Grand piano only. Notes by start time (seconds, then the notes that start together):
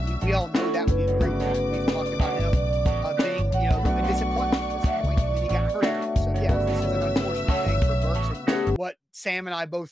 Already playing: A3 C#4 D4 F#4
0.54 A3 C#4 D4 E4
1.20 C#3 A3 B3 F#4
3.83 A3 B3 D4
3.87 F#4
5.82 A3 D4 F#4 C#5
6.48 C#3 A3 B3 F#4
8.47 A3 B3 C#4 F#5